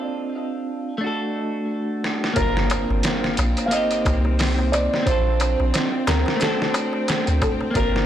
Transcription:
0.00 0.93 C4 medium
0.00 0.95 D4 medium
0.00 0.96 F4 medium
0.00 0.97 A4 medium
0.98 2.29 A3 medium
0.98 2.30 D4 medium
1.04 2.32 F#4 medium
1.04 2.33 A4 medium
2.04 snare medium
2.24 snare medium
2.34 2.86 G1 loud
2.34 3.64 A#3 medium
2.34 8.05 C4 medium
2.34 3.65 D4 medium
2.34 3.33 A#4 loud
2.34 kick loud
2.34 closed hi-hat medium
2.34 impact medium
2.34 darbuka tek soft
2.39 3.67 F4 medium
2.39 3.68 A#4 medium
2.57 snare medium
2.70 closed hi-hat medium
2.70 darbuka tek loud
2.90 3.02 G1 medium
2.90 darbuka tek soft
3.03 snare loud
3.03 closed hi-hat medium
3.03 darbuka tek soft
3.24 snare soft
3.37 3.55 A#1 loud
3.37 closed hi-hat medium
3.37 darbuka tek medium
3.57 closed hi-hat soft
3.57 darbuka tek soft
3.66 4.99 A#3 medium
3.66 3.72 F5 medium
3.70 5.00 C4 medium
3.70 5.01 D#4 medium
3.70 4.35 D#5 loud
3.70 closed hi-hat medium
3.70 darbuka tek soft
3.76 5.03 G4 medium
3.91 closed hi-hat soft
3.91 darbuka tek soft
4.05 4.88 C2 medium
4.05 kick loud
4.05 closed hi-hat medium
4.05 darbuka tek medium
4.25 darbuka tek soft
4.39 snare loud
4.39 open hi-hat medium
4.39 darbuka tek medium
4.59 darbuka tek soft
4.72 5.04 D5 medium
4.72 closed hi-hat medium
4.72 darbuka tek medium
4.93 snare soft
4.93 darbuka tek soft
5.03 6.33 C4 medium
5.03 6.35 D4 medium
5.03 6.10 C5 loud
5.03 kick loud
5.07 5.56 A#1 loud
5.07 6.36 F4 medium
5.07 closed hi-hat medium
5.07 darbuka tek soft
5.11 6.37 A4 medium
5.40 closed hi-hat medium
5.40 darbuka tek medium
5.60 5.72 A#1 medium
5.60 darbuka tek soft
5.74 snare loud
5.74 closed hi-hat medium
5.74 darbuka tek medium
6.07 6.24 D2 medium
6.07 6.42 A#4 medium
6.07 snare loud
6.07 closed hi-hat medium
6.07 darbuka tek medium
6.26 snare medium
6.26 darbuka tek soft
6.36 7.68 A3 medium
6.36 7.69 D4 medium
6.36 darbuka tek soft
6.41 7.70 F#4 medium
6.41 7.41 A4 medium
6.41 snare loud
6.41 closed hi-hat medium
6.45 7.72 A4 medium
6.60 snare medium
6.60 darbuka tek soft
6.74 closed hi-hat medium
6.74 darbuka tek loud
6.93 darbuka tek soft
7.08 snare loud
7.08 closed hi-hat medium
7.08 darbuka tek medium
7.27 7.40 D2 medium
7.27 closed hi-hat soft
7.27 darbuka tek soft
7.42 7.50 A4 medium
7.42 kick loud
7.42 closed hi-hat medium
7.42 darbuka tek medium
7.61 darbuka tek soft
7.71 8.05 A#3 medium
7.71 8.05 D4 medium
7.75 8.05 G1 loud
7.75 8.05 F4 medium
7.75 8.05 A#4 loud
7.75 kick loud
7.75 closed hi-hat medium
7.75 darbuka tek soft
7.80 8.05 A#4 medium
7.96 snare medium

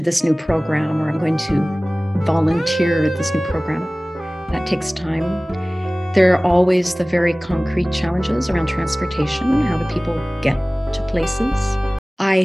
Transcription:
0.20 0.52 D#4 medium
0.48 1.46 A2 medium
0.48 0.74 C#4 medium
0.48 1.16 E4 medium
0.48 0.74 G4 soft
0.48 0.74 B4 medium
0.80 1.06 C#4 medium
0.80 1.06 G4 soft
0.80 1.07 B4 soft
1.14 1.40 C#4 medium
1.14 1.40 G4 soft
1.14 1.41 B4 medium
1.19 1.80 G4 medium
1.48 2.46 G2 medium
1.48 1.74 C#4 soft
1.48 1.74 G4 medium
1.48 1.74 A4 medium
1.82 2.07 C#4 soft
1.82 2.07 G4 soft
1.82 2.15 G4 medium
1.82 2.07 B4 medium
2.14 2.40 C#4 medium
2.14 2.40 G4 soft
2.14 2.41 B4 medium
2.20 2.49 A4 medium
2.48 3.46 F#2 medium
2.48 2.73 C#4 soft
2.48 2.74 G4 soft
2.48 2.74 B4 soft
2.48 3.21 C5 loud
2.81 3.07 C#4 soft
2.81 3.07 G4 soft
2.81 3.07 B4 medium
3.14 3.40 C#4 medium
3.14 3.41 G4 medium
3.14 3.41 B4 soft
3.19 3.53 C#5 medium
3.48 4.46 E2 medium
3.48 3.74 C#4 medium
3.48 3.74 G4 soft
3.48 4.22 A4 loud
3.48 3.74 B4 medium
3.81 4.07 C#4 medium
3.81 4.07 G4 soft
3.81 4.07 C#5 medium
4.15 4.41 C#4 medium
4.15 4.41 G4 soft
4.15 4.41 B4 medium
4.20 4.52 G4 medium
4.48 5.46 D2 medium
4.48 4.74 E4 soft
4.48 4.74 F#4 medium
4.48 4.75 C5 medium
4.53 4.89 F#4 medium
4.81 5.07 E4 medium
4.81 5.07 F#4 soft
4.81 5.08 D5 soft
5.15 5.41 E4 soft
5.15 5.42 F#4 soft
5.15 5.42 C5 medium
5.20 5.55 E4 medium
5.48 6.47 F#2 medium
5.48 5.74 E4 medium
5.48 5.75 F#4 soft
5.48 5.75 A4 medium
5.53 6.85 F#4 medium
5.84 6.09 E4 soft
5.84 6.09 F#4 soft
5.84 6.09 C5 medium
6.17 6.42 E4 medium
6.17 6.43 F#4 soft
6.17 6.43 C5 medium
6.49 7.47 E2 medium
6.49 6.75 E4 soft
6.49 6.75 F#4 medium
6.49 6.76 C5 medium
6.84 7.09 E4 medium
6.84 7.09 F#4 medium
6.84 7.10 C5 medium
7.17 7.42 E4 medium
7.17 7.42 F#4 medium
7.17 7.43 B4 medium
7.49 8.48 D2 medium
7.49 7.75 E4 medium
7.49 7.75 F#4 medium
7.49 7.76 C5 medium
7.84 8.09 E4 medium
7.84 8.09 F#4 medium
7.84 8.10 C5 medium
8.18 8.42 E4 medium
8.18 8.43 F#4 soft
8.18 8.50 A4 medium
8.18 8.43 B4 medium
8.51 9.48 C#2 medium
8.51 8.76 C#4 medium
8.51 8.76 G4 medium
8.51 9.24 A4 medium
8.51 8.77 B4 medium
8.84 9.09 C#4 soft
8.84 9.09 G4 soft
8.84 9.10 B4 medium
9.17 9.42 C#4 soft
9.17 9.42 G4 soft
9.17 9.43 B4 medium
9.22 9.93 G4 loud
9.50 10.49 A1 medium
9.50 9.76 C#4 medium
9.50 9.76 G4 soft
9.50 9.76 B4 medium
9.84 10.09 C#4 medium
9.84 10.10 G4 soft
9.84 10.10 B4 medium
9.91 10.58 D#4 medium
10.16 10.42 C#4 medium
10.16 10.42 G4 medium
10.16 10.43 B4 medium
10.52 11.49 F#1 medium
10.52 10.77 C#4 soft
10.52 10.77 G4 soft
10.52 10.77 B4 soft
10.57 11.21 E4 medium
10.86 11.11 C#4 soft
10.86 11.11 G4 soft
10.86 11.11 A4 medium
11.19 11.43 C#4 medium
11.19 11.44 G4 soft
11.19 11.44 B4 medium
11.23 11.99 G4 loud
11.51 11.99 G1 medium
11.51 11.77 C#4 medium
11.51 11.77 G4 soft
11.51 11.77 B4 medium
11.83 11.99 C#4 medium
11.83 11.99 G4 soft
11.83 11.99 B4 medium

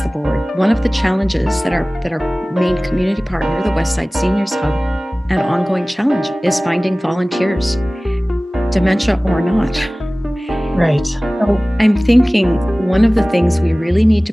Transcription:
0.00 0.25 G5 loud
0.24 0.41 A#1 medium
0.24 0.49 C4 medium
0.24 0.49 D4 medium
0.24 0.49 A#4 medium
0.24 0.50 C5 medium
0.49 0.99 D5 medium
0.61 1.18 C4 medium
0.61 1.18 D4 medium
0.61 1.18 A#4 medium
0.73 1.05 A#1 loud
0.98 1.48 A#5 loud
1.22 1.30 A#1 medium
1.34 1.58 A#1 loud
1.46 1.95 D#4 medium
1.46 1.95 F4 medium
1.46 1.95 A4 medium
1.46 1.69 A5 loud
1.71 2.03 F1 medium
1.71 1.93 G5 medium
1.95 2.40 F5 medium
2.19 2.36 F1 medium
2.19 2.44 D#4 medium
2.19 2.44 F4 medium
2.19 2.44 A4 medium
2.56 3.13 D#4 medium
2.56 3.13 F4 medium
2.56 3.13 C5 loud
2.68 3.01 F1 loud
3.17 3.25 F1 loud
3.29 3.53 F1 loud
3.41 3.90 C4 loud
3.41 3.90 D4 medium
3.41 3.90 A#4 loud
3.66 3.98 A#1 medium
4.14 4.31 A#1 medium
4.14 4.39 C4 medium
4.14 4.39 D4 medium
4.14 4.39 A#4 loud
4.51 5.08 C4 medium
4.51 5.08 D4 medium
4.51 5.08 A#4 loud
4.63 4.96 A#1 loud
5.12 5.20 A#1 medium
5.24 5.32 A#1 loud
5.36 5.85 D4 loud
5.36 5.85 D#4 medium
5.36 5.86 G4 loud
6.10 6.34 D4 medium
6.10 6.34 D#4 medium
6.10 6.34 G4 loud
6.46 7.03 D4 medium
6.46 7.03 D#4 medium
6.46 7.03 G4 loud
7.07 7.32 F4 loud
7.31 7.97 A#3 medium
7.31 7.97 C4 medium
7.31 7.97 D4 medium
7.31 7.97 F4 medium
7.31 8.04 G4 loud
7.56 7.88 A#1 loud
8.05 8.37 A#1 loud
8.05 8.30 G4 loud
8.29 8.80 F4 loud
8.54 8.86 A#1 medium
8.54 9.02 A#3 medium
8.54 9.03 C4 medium
8.54 9.03 D4 medium
8.54 9.03 F4 medium
8.78 9.24 D4 medium
9.03 9.35 A#1 medium
9.27 9.92 A3 medium
9.27 9.92 C4 medium
9.27 9.77 C4 loud
9.27 9.92 D#4 medium
9.27 9.92 F4 medium
9.51 9.84 F1 medium
9.76 10.01 D4 loud
10.00 10.32 F1 loud
10.00 10.25 D#4 medium
10.25 10.48 D4 loud
10.48 10.81 F1 medium
10.48 10.97 A3 medium
10.48 10.98 C4 medium
10.48 10.74 D4 medium
10.48 10.98 D#4 medium
10.48 10.98 G4 medium
10.73 10.98 C4 medium
10.97 11.30 F1 medium
10.97 11.23 D#4 medium
11.22 11.87 A#3 medium
11.22 11.87 C4 medium
11.22 11.97 C4 medium
11.22 11.87 D4 medium
11.22 11.87 F4 medium
11.46 11.79 A#1 loud
11.95 12.27 A#1 loud
11.95 12.18 D#4 medium
12.20 12.43 F4 loud
12.43 12.76 A#1 medium
12.43 12.93 A#3 medium
12.43 12.93 C4 medium
12.43 12.93 D4 medium
12.43 12.69 F4 medium
12.43 12.93 F4 medium
12.68 12.79 G4 loud
12.93 13.25 A#1 medium
12.93 13.62 G4 medium
13.17 13.82 A#3 medium
13.17 13.82 D4 medium
13.17 13.82 D#4 medium
13.17 13.82 G4 medium
13.41 13.74 D#2 medium
13.90 14.22 D#2 loud

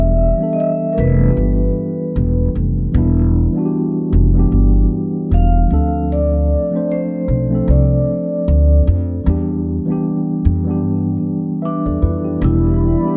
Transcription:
0.00 0.30 E1 loud
0.00 0.21 E3 medium
0.00 0.21 G3 medium
0.00 0.22 B3 medium
0.00 0.23 D4 medium
0.00 0.24 G4 medium
0.00 0.55 E5 loud
0.38 0.94 E3 medium
0.38 0.94 G3 medium
0.38 0.95 B3 medium
0.42 0.96 D4 medium
0.42 0.97 A4 medium
0.53 0.58 D#5 medium
0.60 0.93 E5 medium
0.93 0.97 A#4 medium
0.98 1.30 F1 loud
0.98 2.52 B4 medium
1.18 2.34 E3 medium
1.18 2.34 G3 medium
1.18 2.35 B3 medium
1.22 2.36 D4 medium
1.22 1.27 F4 medium
1.30 2.40 G4 medium
1.37 1.69 G1 medium
2.16 2.48 E1 medium
2.55 2.88 F1 medium
2.92 3.46 E1 loud
2.92 3.37 E3 medium
2.92 3.38 G3 medium
2.92 3.38 B3 medium
2.97 3.39 D4 medium
2.97 3.40 E4 medium
3.53 4.09 E3 medium
3.53 4.10 G3 medium
3.53 4.11 B3 medium
3.58 4.12 D4 medium
3.58 3.63 F#4 medium
3.66 4.16 G4 medium
4.13 4.45 F1 medium
4.33 5.49 E3 medium
4.33 5.50 G3 medium
4.33 5.51 B3 medium
4.38 5.52 D4 medium
4.38 5.52 G4 medium
4.52 4.84 G1 medium
5.31 5.64 E1 medium
5.31 6.07 F5 loud
5.68 6.54 D2 medium
5.68 6.48 F3 medium
5.68 6.49 A3 medium
5.68 6.49 C4 medium
5.72 6.50 D4 medium
5.72 6.51 A4 medium
6.12 6.92 D5 medium
6.70 7.26 F3 medium
6.70 7.27 A3 medium
6.70 7.27 C4 medium
6.75 7.28 D4 medium
6.75 7.29 C5 medium
6.92 7.71 C5 medium
7.28 7.61 B1 medium
7.49 8.65 F3 medium
7.49 8.66 A3 medium
7.49 8.67 C4 medium
7.54 8.67 D4 medium
7.54 8.68 A4 medium
7.68 8.00 C2 medium
7.68 8.83 D5 medium
8.48 8.80 D2 loud
8.87 9.19 F2 medium
9.24 9.78 E2 loud
9.24 9.69 E3 medium
9.24 9.69 G3 medium
9.24 9.70 B3 medium
9.28 9.71 D4 medium
9.28 9.72 G4 medium
9.86 10.42 E3 medium
9.86 10.42 G3 medium
9.86 10.43 B3 medium
9.90 10.44 D4 medium
9.90 10.45 G4 medium
10.45 10.84 F2 medium
10.65 11.81 E3 medium
10.65 11.82 G3 medium
10.65 11.82 B3 medium
10.69 11.63 D4 medium
10.69 11.64 G4 medium
10.84 11.16 G2 medium
11.62 12.45 D4 medium
11.62 11.84 B4 soft
11.62 11.84 E5 medium
11.86 11.99 E2 medium
11.86 12.01 A4 medium
11.86 12.01 D5 medium
12.02 12.35 F2 medium
12.02 12.24 E4 medium
12.02 12.24 B4 medium
12.24 12.41 D4 soft
12.24 12.43 G4 medium
12.38 12.93 E1 loud
12.38 12.84 E3 medium
12.38 12.84 G3 medium
12.38 12.85 B3 medium
12.38 13.16 G4 medium
12.38 13.16 D5 medium
12.38 13.16 E5 medium
12.38 13.16 B5 medium
12.42 12.86 D4 medium
12.42 13.16 E4 loud
12.42 12.87 G4 medium
13.01 13.16 E3 medium
13.01 13.16 G3 medium
13.01 13.16 B3 medium
13.06 13.16 D4 medium
13.06 13.16 G4 medium

